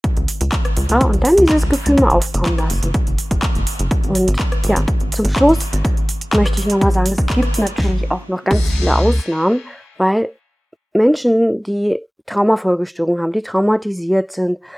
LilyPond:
<<
  \new Staff \with { instrumentName = "Analog synth bass" } { \clef bass \time 4/4 \key aes \mixolydian \tempo 4 = 124 r16 des,16 r16 des,16 r8 des,16 des,16 r16 des,16 r16 des,16 r16 des,16 r16 des,16 | r16 ges,,16 r16 ges,,16 r8 ges,,16 ges,,16 r16 ges,,16 r16 ges,,16 r16 ges,,16 r16 ges,,16 | r16 aes,,16 r16 aes,,16 r8 aes,,16 aes,,16 r16 aes,,16 r16 aes,,16 r16 aes,,16 r16 aes,,16 | r1 |
des,16 r4 r16 des,4. r4 | r1 | }
  \new DrumStaff \with { instrumentName = "Drums" } \drummode { \time 4/4 <hh bd>16 hh16 hho16 hh16 <hc hh bd>16 <hh ss>16 hho16 hh16 <hh bd>16 hh16 hho16 hh16 <hc hh bd>16 hh16 hho16 hh16 | <hh bd>16 hh16 hho16 hh16 <hc hh bd>16 <hh ss>16 hho16 hh16 <hh bd>16 hh16 hho16 <hh bd>16 <hc hh bd>16 hh16 hho16 hh16 | <hh bd>16 hh16 hho16 hh16 <hc hh bd>16 <hh ss>16 hho16 hh16 <hh bd>16 hh16 hho16 hh16 <hc hh bd>16 hh16 hho16 hh16 | <hh bd>16 hh16 hho16 hh16 <hc hh bd>16 <hh ss>16 hho16 hh16 <hh bd>16 hh16 hho16 <hh bd>16 <hc hh bd>16 <hh ss>16 hho16 hh16 |
<bd sn>4 r8 <cymc bd>8 r4 r4 | r4 r4 r4 r4 | }
>>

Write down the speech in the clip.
Ja, und dann dieses Gefühl mal aufkommen lassen. Und ja, zum Schluss möchte ich nochmal sagen, es gibt natürlich auch noch ganz viele Ausnahmen, weil Menschen, die Traumafolgestörungen haben, die traumatisiert sind,